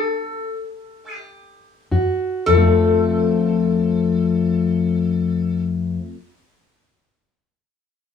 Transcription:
Already playing: resonator guitar played with a steel bar A4
1.14 resonator guitar played with a steel bar G4
1.91 steel-string acoustic guitar F#2 F#4
2.46 steel-string acoustic guitar F2, resonator guitar played with a steel bar A4
2.52 steel-string acoustic guitar F3
2.57 steel-string acoustic guitar A3
2.62 steel-string acoustic guitar C4
2.67 steel-string acoustic guitar A4

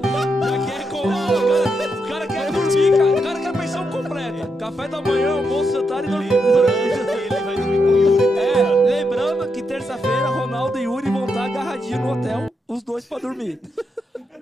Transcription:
Already playing: twelve-string acoustic guitar G3
0.03 twelve-string acoustic guitar C3 G4
0.42 twelve-string acoustic guitar E4
0.67 muted twelve-string acoustic guitar stroke
1.03 twelve-string acoustic guitar G3
1.28 twelve-string acoustic guitar B4
1.65 twelve-string acoustic guitar A4
1.92 muted twelve-string acoustic guitar stroke
2.29 twelve-string acoustic guitar G4
2.54 twelve-string acoustic guitar C3 G4
2.92 twelve-string acoustic guitar C4
3.16 twelve-string acoustic guitar E4, muted twelve-string acoustic guitar stroke
3.54 twelve-string acoustic guitar E3 E4
4.43 muted twelve-string acoustic guitar stroke
4.81 twelve-string acoustic guitar C4
5.05 twelve-string acoustic guitar E2 G4
5.44 twelve-string acoustic guitar E4
5.69 muted twelve-string acoustic guitar stroke
6.06 twelve-string acoustic guitar G3
6.30 twelve-string acoustic guitar B4
6.68 twelve-string acoustic guitar A4
6.94 muted twelve-string acoustic guitar stroke
7.30 twelve-string acoustic guitar G4
7.56 twelve-string acoustic guitar E2 G4
7.94 twelve-string acoustic guitar E4
8.18 twelve-string acoustic guitar B4, muted twelve-string acoustic guitar stroke
8.55 twelve-string acoustic guitar G3 B4
9.17 twelve-string acoustic guitar E4
9.42 muted twelve-string acoustic guitar stroke
9.80 twelve-string acoustic guitar E4
10.04 twelve-string acoustic guitar C3 C5
10.67 muted twelve-string acoustic guitar stroke
11.05 twelve-string acoustic guitar G3
11.28 twelve-string acoustic guitar A4
11.92 twelve-string acoustic guitar B2
12.29 twelve-string acoustic guitar A2

